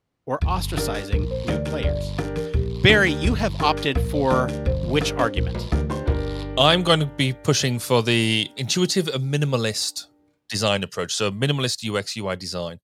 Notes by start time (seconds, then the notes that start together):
0.41 G1, bombo low, high conga, high timbale, long guiro
0.77 D4 G4 A#4, bombo rim, high conga, high timbale, short guiro
0.95 high timbale, short guiro
1.12 A#1 A#4, bombo low, high conga, low conga, high timbale, long guiro
1.31 C5
1.47 D2 D4 G4 A#4 D5, bombo rim, high conga, high timbale, low timbale, short guiro
1.65 D4 G4 A#4, high timbale, short guiro
1.83 G1 D5, bombo low, high conga, high timbale, long guiro
2.18 D4 G4 A#4, bombo rim, high conga, high timbale, short guiro
2.36 A#4, high conga, high timbale, short guiro
2.54 A#1 G4, bombo low, high conga, low conga, high timbale, long guiro
2.89 D2 D4 G4 A#4, bombo rim, high conga, low conga, high timbale, low timbale, short guiro
3.07 D4 G4 A#4, high timbale, short guiro
3.24 G1, bombo low, high conga, high timbale, long guiro
3.59 D4 G4 A#4, bombo rim, high conga, high timbale, short guiro
3.77 high timbale, short guiro
3.95 A#1 A#4, bombo low, bombo rim, high conga, low conga, high timbale, long guiro
4.14 C5
4.30 D2 D4 G4 A#4 D5, bombo rim, high conga, high timbale, short guiro
4.47 D4 G4 A#4, high timbale, short guiro
4.65 G1 C5, bombo low, high conga, low conga, high timbale, long guiro
4.83 high conga
5.01 D4 G4 A#4, bombo rim, high conga, high timbale, short guiro
5.19 C5, high timbale, short guiro
5.36 A#1 A#4, bombo low, high conga, low conga, long guiro
5.55 low timbale
5.72 D2 D4 G4 A#4, bombo low, bombo rim, high conga, low timbale, short guiro
5.89 D4 G4 C5, low timbale, short guiro
6.06 G1 D4 G4 A#4, bombo low, low conga, low timbale, long guiro
6.10 A#4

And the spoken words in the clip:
or ostracizing new players? Barry, you have opted for which argument? I'm going to be pushing for the intuitive and minimalist design approach. So minimalist UX UI design.